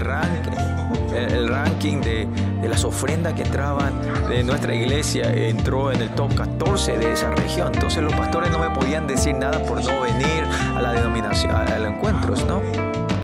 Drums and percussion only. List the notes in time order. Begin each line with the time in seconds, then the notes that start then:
0.23 snare, closed hi-hat
0.59 closed hi-hat
0.94 kick, closed hi-hat
1.29 kick, closed hi-hat
1.51 snare
1.65 snare, closed hi-hat
2.02 kick, closed hi-hat
2.37 closed hi-hat
2.73 kick, closed hi-hat
3.08 snare, closed hi-hat
3.45 closed hi-hat
3.80 kick, closed hi-hat
4.15 kick, closed hi-hat
4.36 kick, snare
4.51 snare, closed hi-hat
4.88 kick, closed hi-hat
5.08 closed hi-hat
5.24 closed hi-hat
5.59 kick, closed hi-hat
5.95 snare, closed hi-hat
6.31 kick, closed hi-hat
6.66 kick, closed hi-hat
7.02 closed hi-hat
7.21 closed hi-hat
7.37 snare, clap, closed hi-hat
7.58 closed hi-hat
7.74 kick, closed hi-hat
8.09 kick, closed hi-hat
8.45 kick, closed hi-hat
8.81 snare, clap, closed hi-hat
9.17 kick, closed hi-hat
9.53 closed hi-hat
9.88 closed hi-hat
10.08 closed hi-hat
10.23 snare, clap, closed hi-hat
10.45 closed hi-hat
10.61 closed hi-hat
10.97 kick, closed hi-hat
11.32 kick, closed hi-hat
11.52 kick
11.68 snare, clap, closed hi-hat
12.04 kick, closed hi-hat
12.39 kick, closed hi-hat
12.74 closed hi-hat
12.94 closed hi-hat
13.09 snare, clap, closed hi-hat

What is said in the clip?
rank, el, ranking de, las ofrendas que entraban de nuestra iglesia entró en el top 14 de esa región. Entonces los pastores no me podían decir nada por no venir a la denominación, a, los encuentros, ¿no?